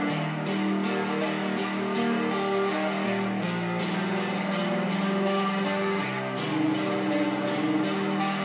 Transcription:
overdriven electric guitar
Already playing: G3 A#3 A4
0.09 D#3
0.46 G3
0.83 A#3
1.21 D#4
1.58 G3
1.94 A#3
2.31 G4
2.68 D#4
3.04 A#2
3.42 F3
3.79 G3
4.16 D4
4.52 F3
4.89 G3
5.26 G4
5.64 D4
6.00 C3
6.37 D#3
6.74 G3
7.11 D4
7.47 D#3
7.84 G3
8.20 G4

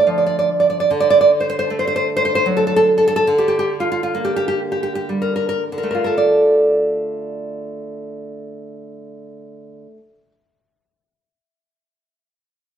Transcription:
nylon-string guitar
Already playing: D3 A3
0.07 F3
0.18 D5
0.26 D5
0.39 D5
0.60 D5
0.70 D5
0.80 D5
0.91 D3
1.00 D5
1.10 D5
1.21 D5
1.40 C5
1.50 C5
1.59 C5
1.70 A3
1.79 C5
1.87 C5
1.96 C5
2.17 C5
2.25 C5
2.35 C5
2.46 F#3
2.57 A4
2.67 A4
2.76 A4
2.98 A4
3.08 A4
3.16 A4
3.27 D3
3.38 G4
3.48 G4
3.59 G4
3.80 F4
3.92 F4
4.03 F4
4.15 A#3
4.25 G4
4.36 G4
4.48 G4
4.72 G4
4.83 G4
4.95 G4
5.09 G3
5.22 A#4
5.36 A#4
5.49 A#4
5.72 D3
5.78 A#4
5.83 A3
5.91 A#4
5.95 F4
6.04 A4 A#4
6.18 D5

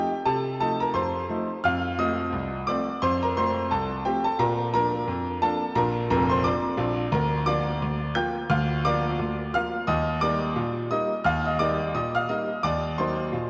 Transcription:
grand piano
Already playing: F3 A3 D#4 G4 G5
0.26 C3 A4 A5
0.60 F3 A3 D#4 A4 A5
0.80 A#4 A#5
0.94 F2 C5 C6
1.29 F3 A3 D#4
1.64 F2 F5 F6
1.99 F3 A3 C4 D#5 D#6
2.32 C2
2.67 F3 A3 C4 D5 D6
3.02 F2 C5 C6
3.23 A#4 A#5
3.37 F3 A3 C4 C5 C6
3.71 C2 A4 A5
4.05 F3 A3 C4 G4 G5
4.24 A4 A5
4.39 A#2 A#4 A#5
4.74 F3 A#3 D4 A#4 A#5
5.08 F2
5.42 F3 A#3 D4 A4 A5
5.75 A#1 A#2 A#4 A#5
6.10 F1 F2 A#4 A#5
6.30 C5 C6
6.44 F3 A#3 D4 D5 D6
6.77 A#1 A#2
7.12 D2 A#4 A#5
7.46 F3 A#3 F4 D5 D6
7.82 D2
8.15 F3 A#3 F4 G5 G6
8.50 D2 F5 F6
8.85 F3 A#3 F4 D5 D6
9.20 D2
9.54 F3 A#3 F4 F5 F6
9.87 D#2 D#5 D#6
10.21 G3 A#3 D#4 D5 D6
10.56 A#2
10.91 G3 A#3 D#4 D#5 D#6
11.24 D#2 F5 F6
11.45 D#5 D#6
11.59 G3 A#3 D#4 D5 D6
11.94 A#2 D#5 D#6
12.15 F5 F6
12.29 G3 A#3 D#4 D#5 D#6
12.63 D#2 D5 D6
12.98 F#3 A#3 D#4 C5 C6
13.33 A#2

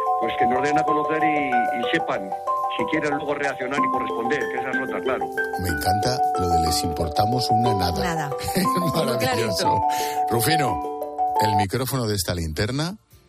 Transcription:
music box
Already playing: A4 C6
0.06 F#5
0.23 D5
0.39 F#5
0.56 D5 B5
0.71 F#5
0.88 A4 C6
1.05 D5
1.20 F#5
1.36 D5
1.52 F#5 F#6
1.68 D5
1.83 B4 D6
2.00 G5
2.16 D5
2.32 G5
2.47 D5 C6
2.64 G5
2.79 B4 B5
2.96 D5
3.12 G5
3.29 D5
3.44 G5
3.61 D5
3.78 C4 C6
3.94 G5
4.10 A4
4.25 G5
4.41 A4 A6
4.57 G5
4.73 C4 G6
4.89 A4
5.06 G4
5.21 G5
5.37 A4 G6
5.53 G5
5.69 D4 F#6
5.86 F#5
6.02 A4
6.18 F#5
6.35 A4 E6
6.51 F#5
6.67 D4 D6
6.83 A4
7.00 D5
7.16 F#5
7.32 A4
7.49 F#5
7.66 G4 B5
7.82 G5
7.99 B4
8.16 G5
8.32 B4 D6
8.48 G5
8.65 C4 C6
8.82 E5
8.99 B4
9.15 E5
9.32 B4 B5
9.48 E5
9.65 D4 A5
9.82 F#5
10.00 A4
10.17 F#5
10.33 A4
10.51 F#5
10.68 D4 B5
10.84 A4
11.02 D5
11.18 F#5
11.36 A4 A5
11.53 F#5

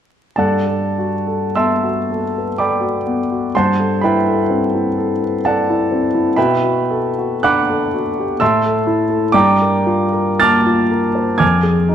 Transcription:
grand piano
0.36 G2 A4 D5 F#5 A5
0.67 A4
0.98 F#4
1.27 A4
1.56 B3 E5 A5 C6 E6
1.83 F#4
2.11 A4
2.38 B4
2.58 A4 D5 G5 B5 D6
2.80 F#4
3.07 B3
3.31 F#4
3.55 G2 C5 F#5 A5 C6
3.79 A4
4.01 E4 B4 E5 G5 B5
4.27 A4
4.50 C4
4.75 E4
4.98 A4
5.24 B4
5.45 A4 D5 F#5 A5
5.70 E4
5.91 C4
6.14 E4
6.36 B2 B4 E5 G5 B5
6.63 F#4
6.90 A4
7.18 F#4
7.43 D4 F#5 B5 D6 F#6
7.70 A4
7.94 F#4
8.20 G4
8.40 A2 E5 A5 C6 E6
8.66 A4
8.87 E4
9.10 A4
9.32 G2 D5 G5 A#5 D6
9.62 A#4
9.86 F4
10.13 A#4
10.40 A#3 A5 D6 F6 A6
10.66 F4
10.91 A#4
11.15 C5
11.38 F2 G#5 D6 F6 G#6
11.63 G#4
11.89 D#4

